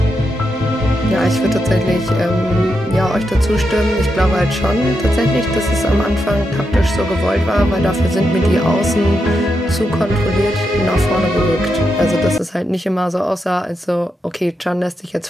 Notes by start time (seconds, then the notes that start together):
Already playing: A3 C4 E4 C5 E5
0.18 A1 A2 A3, taiko mid
0.40 A2 E6
0.60 A1 A2 A3, taiko mid
0.81 A1 A2 A3, taiko
1.03 A1 A3
1.24 A1 A2 E3
1.44 A1 A3
1.65 A1 A2 A3
1.87 A1 A3 E4, taiko mid
2.08 A1 A2 E3 D4 E5 E6
2.30 A1 A2 A3 E4
2.50 A1 A2 A3 F#4
2.72 A2 G4
2.92 A1 A2 E3 A4, taiko mid
3.14 A1 A3 B4
3.34 C#2 G#3 E4 A#4 C#5 E5, taiko
3.56 C#2 G#3, taiko mid
3.78 C#2
3.98 C#2 G#3, taiko mid
4.19 C#2 G#3 G#4, taiko
4.40 C#2 C#3 G#3
4.61 C#2 E3
4.82 C#2 C#3 G#3 F#4
5.03 C#2 G#3 E4
5.25 C#2 C#3 G#3, taiko mid
5.46 C#2 E3
5.67 C#2 G#3
5.88 C#2 G#3 C#4
6.10 C#2
6.30 C#2 E3, taiko mid
6.52 C#2 C#3 G#3 D#4
6.72 E2 G#3 E4 B4 E5 A#5 A#6, taiko
6.94 E2 G#3
7.16 E2
7.36 E2 G#3
7.57 E2 G#3 B3, taiko
7.77 E2 E3 G#3
7.99 E2 E3
8.20 E2 E3 G#3
8.41 E2 G#3
8.62 E2 E3 G#3
8.83 E2 E3
9.04 E2 G#3
9.25 E2 G#3 E4 G#6
9.47 E2
9.68 E2 E3
9.89 E2 E3 G#3
10.09 G#1 G#2 G#3 C4 G#4 C5 D#5, taiko
10.31 G#1 G#2 G#3
10.54 G#2
10.73 G#1 G#2 G#3
10.94 G#1 G#2 G#3 F#4, taiko
11.15 G#1 G#3
11.36 G#1 G#2 D#3 D#6
11.57 G#1 G#3 E4
11.78 G#1 G#2 G#3 D#4
12.00 G#1 G#3
12.21 G#1 G#2 D#3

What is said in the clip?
Ja, ich würde tatsächlich ähm, ja euch dazu stimmen. Ich glaube halt schon tatsächlich, dass es am Anfang taktisch so gewollt war, weil dafür sind mir die Außen zu kontrolliert nach vorne gerückt. Also dass es halt nicht immer so aussah, als so, okay, Can lässt sich jetzt